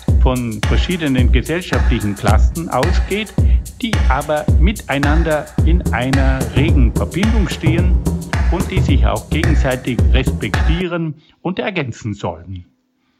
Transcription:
0.08 kick, cabasa
0.36 cabasa
0.52 cabasa
0.63 finger snap, kick, cabasa
0.91 cabasa
1.06 cabasa
1.18 kick, cabasa
1.46 cabasa
1.61 cabasa
1.73 finger snap, kick, cabasa
2.01 cabasa
2.17 cabasa
2.28 kick, cabasa
2.56 cabasa
2.72 cabasa
2.83 finger snap, kick, cabasa
3.11 cabasa
3.26 cabasa
3.38 kick, cabasa
3.66 cabasa
3.81 cabasa
3.93 finger snap, kick, cabasa
4.21 cabasa
4.37 cabasa
4.48 kick, cabasa
4.76 cabasa
4.92 cabasa
5.03 finger snap, kick, cabasa
5.31 cabasa
5.47 cabasa
5.58 kick, muted conga, cabasa
5.75 high conga
5.86 high conga, cabasa
6.02 cabasa
6.13 finger snap, kick, cabasa
6.41 muted conga, cabasa
6.56 high conga, low conga, cabasa
6.68 kick, muted conga, cabasa
6.96 high conga, cabasa
7.12 cabasa
7.23 finger snap, kick, cabasa
7.51 muted conga, cabasa
7.66 high conga, low conga, cabasa
7.78 kick, muted conga, cabasa
7.94 high conga
8.06 high conga, cabasa
8.22 cabasa
8.33 finger snap, kick, cabasa
8.60 muted conga, cabasa
8.77 high conga, low conga, cabasa
8.88 kick, cabasa
9.16 cabasa
9.32 high conga, cabasa
9.43 finger snap, kick, low conga, cabasa
9.71 cabasa
9.87 cabasa
9.99 kick, muted conga, cabasa
10.15 high conga
10.26 high conga, cabasa
10.42 cabasa
10.54 finger snap, kick, cabasa

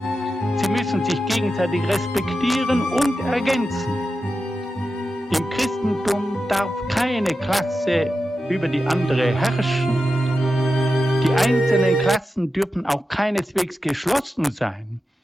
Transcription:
Already playing: C4 F#4 A5
0.41 G#2 C4 G#4 G#5
0.87 G#2 C4 G#4
1.31 G#2 C4 G#4 A#5
1.75 G#2 C4 G#4 C6
2.23 F2 C4 G#4 D6
2.70 F2 C4 G#4
3.18 F2 C4 G#4 A#5
3.69 F2 C4 G#4
4.22 G2 B3 G4 A#5
4.76 G2 B3 G4
5.30 G2 B3 G4 B5
5.82 G2 B3
6.34 G2 B3 B4
6.86 G2 B3 C5
7.38 G2 B3 D5
7.90 G2 B3
8.41 C3 D#4 G4 D#6
9.37 F4 F6
9.89 D#4
10.37 D#4 G4 G6
11.32 G4 A#4 A#6

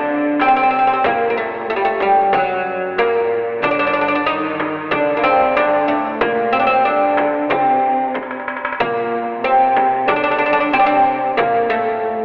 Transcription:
Already playing: D2 D3 D4
0.39 C3 C4, darbuka tek, frame drum
0.48 C4
0.56 C4, darbuka ka
0.63 C4
0.71 C4
0.79 C4
0.87 C4
0.93 C4
1.03 F#1 A#2 A#3, frame drum, darbuka dum
1.22 darbuka ka
1.30 A#3
1.37 A3
1.54 darbuka ka
1.68 A2 A3
1.76 G3
1.85 A3
1.99 G2 G3, frame drum
2.33 G1 F#2 F#3, frame drum, darbuka dum
2.98 A#2 A#3, darbuka tek, frame drum
3.15 darbuka ka
3.47 darbuka ka
3.61 G1 D3 D4, frame drum, darbuka dum
3.71 D4
3.79 D4
3.87 D4
3.93 D4
4.01 D4
4.08 D4
4.15 D4
4.26 D#3 D#4
4.60 darbuka tek, frame drum
4.77 darbuka ka
4.91 D2 D3 D4, frame drum, darbuka dum
5.17 A#3
5.23 C3 C4
5.56 D3 D4, darbuka tek, frame drum
5.73 darbuka ka
5.88 A2 A3
6.06 darbuka ka
6.21 F#1 A#2 A#3, darbuka dum, frame drum
6.37 darbuka ka
6.53 C3 C4, darbuka ka
6.60 D4
6.67 C4
6.85 D3 D4, darbuka ka
7.17 darbuka tek, frame drum
7.34 darbuka ka
7.49 G1 C3 C4, darbuka dum, frame drum
7.83 darbuka ka
8.14 darbuka tek, frame drum
8.23 darbuka ka
8.31 darbuka tek
8.40 darbuka ka
8.48 darbuka tek
8.57 darbuka ka
8.65 darbuka tek
8.73 darbuka ka
8.80 G1 A#2 A#3, frame drum, darbuka dum
8.97 darbuka ka
9.30 darbuka ka
9.44 C3 C4
9.77 darbuka tek, frame drum
9.94 darbuka ka
10.08 D2 D3 D4, frame drum, darbuka dum
10.16 D4
10.24 D4
10.31 D4
10.38 D4
10.46 D4
10.53 D4
10.60 D4
10.73 C3 C4, darbuka tek, frame drum
10.79 D4
10.86 C3 C4
10.91 darbuka ka
11.23 darbuka ka
11.37 F#1 A#2 A#3, frame drum, darbuka dum
11.55 darbuka ka
11.70 A2 A3

